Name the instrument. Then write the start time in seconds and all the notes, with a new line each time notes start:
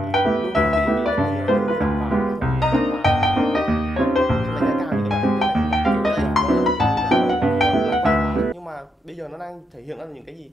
grand piano
Already playing: G2
0.14 B4 G5
0.25 A3 B3 E4 G4
0.55 D2 B4 E5
0.73 E5
0.86 A3 B3 E4 G4
1.06 B4 D5
1.18 G2
1.48 G#3 B3 F4 G4 C5
1.68 F4 B4
1.80 D2
2.10 G#3 B3 F4 G4
2.41 C2
2.62 D#5 A#5
2.72 A#3 C4 D4 D#4
3.04 G1 D#5 G5
3.23 G5
3.36 A#3 C4 D4 D#4
3.55 G4 D#5
3.68 D#2
3.96 G3 C4 C#4 D#4 F4 C#5
4.16 G4 C5
4.29 A#1
4.60 G3 C4 C#4 D#4 F4
4.92 G#2
5.11 G#5
5.22 G#3 C4 G4
5.41 G5
5.55 D#2
5.73 G5
5.85 G#3 C4 G4 F5
6.05 D#5
6.17 D2
6.36 C6
6.48 F#3 B3 C4 D4 E4
6.66 B5
6.80 A1 F#5 A5
6.97 A5
7.11 F#3 B3 C4 D4 E4 G5
7.29 F#5
7.42 G2 B3
7.61 G5
7.73 G3 A3 B3 E4
7.92 F#5
8.04 D2 B4 E5
8.35 G3 A3 B3 E4